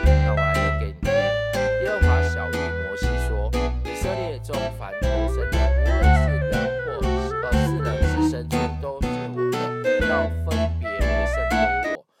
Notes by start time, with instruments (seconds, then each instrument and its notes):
0.03 upright bass D2, steel-string acoustic guitar D3 G3 C4 D4 G4, clarinet C5
0.37 clarinet E5
0.54 steel-string acoustic guitar D3 G3 C4 D4 G4
1.03 upright bass A1, steel-string acoustic guitar D3 G3 C4 D4 G4
1.07 clarinet D5
1.53 steel-string acoustic guitar D3 G3 C4 D4 G4, clarinet C5
1.85 steel-string acoustic guitar C4 D4 G4, clarinet B4
2.01 upright bass E2, steel-string acoustic guitar E3 B3 D4 G#4
2.53 steel-string acoustic guitar E3 B3 D4 G#4
3.02 upright bass B1, steel-string acoustic guitar E3 B3 D4 G#4
3.53 steel-string acoustic guitar E3 B3 D4 G#4
3.85 steel-string acoustic guitar B3 D4 G#4
4.01 upright bass A1, steel-string acoustic guitar E3 G3 C4 E4 A4
4.53 steel-string acoustic guitar E3 G3 C4 E4 A4
4.92 clarinet D5
5.02 upright bass B1, steel-string acoustic guitar E3 G3 C4 E4 A4, clarinet C5
5.17 clarinet E4
5.28 clarinet G4
5.42 clarinet B4
5.52 upright bass C2, steel-string acoustic guitar E3 G3 C4 E4 A4, clarinet C5
5.66 clarinet C#5
5.78 clarinet D5
5.86 steel-string acoustic guitar C4 E4 A4
5.91 clarinet E5
6.01 upright bass D2, steel-string acoustic guitar D3 A3 C4 F#4 A4, clarinet F#5
6.17 clarinet E5
6.28 clarinet D5
6.42 clarinet C5
6.52 upright bass B1, steel-string acoustic guitar D3 A3 C4 F#4 A4, clarinet B4
6.66 clarinet C5
6.79 clarinet B4
6.88 clarinet A4
6.97 upright bass C2, clarinet G4
7.02 steel-string acoustic guitar D3 A3 C4 F#4 A4, clarinet F#4
7.18 clarinet G4
7.30 clarinet A4
7.43 clarinet B4
7.51 upright bass D2, steel-string acoustic guitar D3 A3 C4 F#4 A4, clarinet C5
7.67 clarinet E4
7.79 clarinet A4
7.85 steel-string acoustic guitar C4 F#4 A4
7.92 clarinet C5
8.01 upright bass D#2, steel-string acoustic guitar D#3 F#3 B3 D#4 A4, clarinet B4
8.17 clarinet D#4
8.52 steel-string acoustic guitar D#3 F#3 B3 D#4 A4
9.01 upright bass B2, steel-string acoustic guitar D#3 F#3 B3 D#4 A4
9.36 clarinet F#4
9.52 steel-string acoustic guitar D#3 F#3 B3 D#4 A4, clarinet A4
9.84 steel-string acoustic guitar B3 D#4 A4, clarinet C5
9.99 upright bass E2, steel-string acoustic guitar E3 A3 D4 E4 A4, clarinet B4
10.51 steel-string acoustic guitar E3 A3 D4 E4 A4
10.85 clarinet E5
10.99 upright bass B1, steel-string acoustic guitar E3 A3 D4 E4 A4, clarinet D5
11.34 clarinet E5
11.50 steel-string acoustic guitar E3 A3 D4 E4 A4, clarinet F#5
11.83 steel-string acoustic guitar D4 E4 A4, clarinet D#5